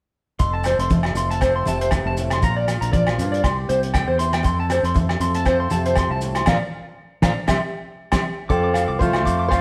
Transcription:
0.39 F1 F2 A4 C6, kick, closed hi-hat, muted conga, maracas
0.54 A5
0.64 C5, cross-stick, closed hi-hat, muted conga, low agogo, maracas
0.79 F1 C6, closed hi-hat
0.90 F3 A3, kick, closed hi-hat, high conga, maracas
1.03 cross-stick, low agogo
1.15 F1 A4 C6, closed hi-hat, maracas
1.31 A5, closed hi-hat
1.41 C4 C5, kick, cross-stick, closed hi-hat, muted conga, low agogo, maracas
1.56 C6
1.65 F1 C3 A3 A5, closed hi-hat, high conga, maracas
1.81 C5, closed hi-hat
1.91 G2, muted clean electric guitar stroke, kick, cross-stick, closed hi-hat, high conga, low agogo, maracas
2.05 F1 A5
2.17 A2, closed hi-hat, muted conga, maracas
2.30 C6, cross-stick, closed hi-hat, low agogo
2.42 A#1 A#2 F4 A#5, kick, closed hi-hat, muted conga, maracas
2.57 D5
2.67 cross-stick, closed hi-hat, muted conga, low agogo, maracas
2.81 A#1 A#5, closed hi-hat
2.93 F3 A#3 D5, kick, closed hi-hat, high conga, maracas
3.07 cross-stick, low agogo
3.18 G2 F4, closed hi-hat, maracas
3.32 D5, closed hi-hat
3.43 C2 G4 C6, muted steel-string acoustic guitar stroke, kick, cross-stick, closed hi-hat, muted conga, low agogo, maracas
3.69 C2 C5, closed hi-hat, maracas
3.83 closed hi-hat
3.94 D3 G5, kick, cross-stick, closed hi-hat, high conga, low agogo, maracas
4.07 E2 C5
4.19 E3 C6, closed hi-hat, muted conga, maracas
4.33 G5, cross-stick, closed hi-hat, low agogo
4.43 F2 A4 C6, kick, closed hi-hat, muted conga, maracas
4.60 A5
4.70 C5, cross-stick, closed hi-hat, muted conga, low agogo, maracas
4.83 F2 C6, closed hi-hat
4.94 F3 A3, kick, closed hi-hat, high conga, maracas
5.09 cross-stick, low agogo
5.20 F2 A4 C6, closed hi-hat, maracas
5.35 A5, closed hi-hat
5.45 C4 C5, kick, cross-stick, closed hi-hat, muted conga, low agogo, maracas
5.60 C6
5.70 F2 C3 A3 A5, closed hi-hat, high conga, maracas
5.86 C5, closed hi-hat
5.96 C6, kick, cross-stick, closed hi-hat, high conga, low agogo, maracas
6.10 C2 A5
6.21 A2, closed hi-hat, muted conga, maracas
6.35 C6, cross-stick, closed hi-hat, low agogo
6.46 A#1 D3 F3 A#3 D5 F5 A#5, kick, snare, high conga, low agogo, maracas
7.22 A#1 D3 F3 A#3 D5 F5 A#5, kick, snare, high conga, low agogo, maracas
7.47 C2 C3 E3 G3 E5 G5 C6, kick, snare, high conga, low agogo, maracas
8.12 C2 C3 E3 G3 E5 G5 C6, kick, snare, high conga, low agogo, maracas
8.49 F2 F3 C4 A4 D6, kick, muted conga, maracas
8.63 D6
8.74 F5, muted steel-string acoustic guitar stroke, cross-stick, closed hi-hat, low agogo, maracas
8.88 C2 D6
8.99 A3 F4 C5, kick, muted conga, high conga, maracas
9.13 cross-stick, low agogo
9.25 F2 F3 D6, kick, closed hi-hat, maracas
9.39 D6
9.48 A3 C5 F5, kick, cross-stick, muted conga, low agogo, maracas
9.53 F4

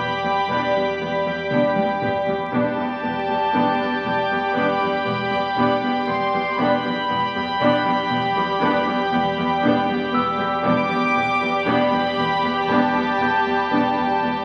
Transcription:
Already playing: E2 G4 D5 G5 B5 D6
0.24 E2 G3 B3
0.48 E1 E2 B3 D4, taiko
0.75 E2 G3 B3
1.00 E1 E2 B3
1.26 E2 G3 B3
1.50 E1 E2 B3 D4, taiko mid
1.76 E2 G3 B3, taiko high
2.02 E1 E2 B3, taiko low-mid
2.27 E2 G3 B3, taiko low
2.52 E1 E2 B3 D4 G4 D5 G5 A5 D6, taiko
2.78 E2 G3 B3
3.03 E1 E2 B3
3.28 E2 G3 B3
3.53 E1 E2 B3 D4
3.80 E2 G3 B3
4.05 E1 E2 B3
4.30 E2 G3 B3
4.55 E1 E2 B3 D4 B5
4.81 E2 G3 B3
5.06 E1 E2 B3
5.30 E2 G3 B3
5.56 E1 E2 B3 D4
5.82 E2 G3 B3
6.08 E1 E2 B3 C6
6.34 E2 G3 B3
6.58 E1 E2 B3 D4 G4 D5 G5 B5
6.83 E2 G3 B3
7.10 E1 E2 B3
7.35 E2 G3 B3
7.61 E1 E2 B3 D4
7.85 E2 G3 B3
8.10 E1 E2 B3
8.36 E2 G3 B3
8.61 E1 E2 B3 D4
8.87 E2 G3 B3
9.12 E1 E2 B3
9.38 E2 G3 B3
9.63 E1 E2 B3 D4
9.89 E2 G3 B3
10.13 E1 E2 B3 E6
10.38 E2 G3 B3
10.63 E1 E2 B3 D4 G4 D5 G5 B5 D6, taiko
10.89 E2 G3 B3
11.15 E1 E2 B3
11.41 E2 G3 B3
11.66 E1 E2 B3 D4 B5
11.92 E2 G3 B3
12.18 E1 E2 B3
12.44 E2 G3 B3
12.68 E1 E2 B3 D4 A5
12.95 E2 G3 B3
13.19 E1 E2 B3 G6
13.46 E2 G3 B3
13.71 E1 E2 B3 D4
13.96 E2 G3 B3
14.21 E1 E2 B3

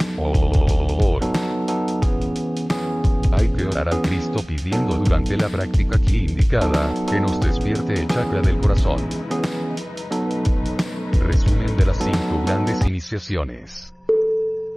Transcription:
Already playing: F#3 B3 D#4 A4
0.00 snare, closed hi-hat, tambourine
0.34 kick, closed hi-hat
0.54 kick, closed hi-hat
0.67 kick, closed hi-hat
0.89 closed hi-hat
1.00 kick, closed hi-hat
1.21 F#3 B3 D#4 A4, closed hi-hat
1.34 F#3 B3 D#4 A4, snare, closed hi-hat, tambourine
1.68 F#3 B3 D#4 A4, closed hi-hat
1.88 closed hi-hat
2.02 E3 B3 C#4 G#4, kick, closed hi-hat
2.22 closed hi-hat
2.36 closed hi-hat
2.57 closed hi-hat
2.70 E3 B3 C#4 G#4, snare, closed hi-hat, tambourine
3.04 kick, closed hi-hat
3.23 kick, closed hi-hat
3.37 kick, closed hi-hat
3.59 closed hi-hat
3.72 closed hi-hat
3.91 E3 B3 C#4 G#4, closed hi-hat
4.04 snare, closed hi-hat, tambourine
4.38 closed hi-hat
4.58 closed hi-hat
4.72 F#3 B3 D#4 A4, closed hi-hat
4.91 closed hi-hat
5.05 kick, closed hi-hat
5.26 closed hi-hat
5.39 snare, closed hi-hat, tambourine
5.61 closed hi-hat
5.74 kick, closed hi-hat
5.93 kick, closed hi-hat
6.07 kick, closed hi-hat
6.28 closed hi-hat
6.39 kick, closed hi-hat
6.61 F#3 B3 D#4 A4, closed hi-hat
6.74 F#3 B3 D#4 A4, snare, closed hi-hat, tambourine
6.96 closed hi-hat
7.07 F#3 B3 D#4 A4, closed hi-hat
7.28 closed hi-hat
7.41 C#3 E3 G#3 B3 C#4 D#4 E4 G#4 B4, kick, closed hi-hat
7.61 closed hi-hat
7.75 closed hi-hat
7.96 closed hi-hat
8.09 E3 B3 C#4 G#4, snare, closed hi-hat, tambourine
8.43 kick, closed hi-hat
8.63 kick, closed hi-hat
8.77 kick, closed hi-hat
8.98 closed hi-hat
9.11 closed hi-hat
9.30 E3 B3 C#4 G#4, closed hi-hat
9.43 snare, closed hi-hat, tambourine
9.77 closed hi-hat
9.97 closed hi-hat
10.11 B2 F#3 A3 B3 C#4 D#4 A4, closed hi-hat
10.31 closed hi-hat
10.45 kick, closed hi-hat
10.66 closed hi-hat
10.79 snare, closed hi-hat, tambourine
11.13 kick, closed hi-hat
11.32 kick, closed hi-hat
11.46 kick, closed hi-hat
11.68 closed hi-hat
11.79 kick, closed hi-hat
12.00 F#3 B3 D#4 A4, closed hi-hat
12.12 F#3 B3 D#4 A4, snare, closed hi-hat, tambourine
12.46 F#3 B3 D#4 A4, closed hi-hat
12.67 closed hi-hat
12.80 C#3 E3 G#3 B3 C#4 E4 G#4, kick, closed hi-hat

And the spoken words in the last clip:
O. Hay que orar al Cristo pidiendo durante la práctica aquí indicada, que nos despierte el chakra del corazón. Resumen de las cinco grandes iniciaciones.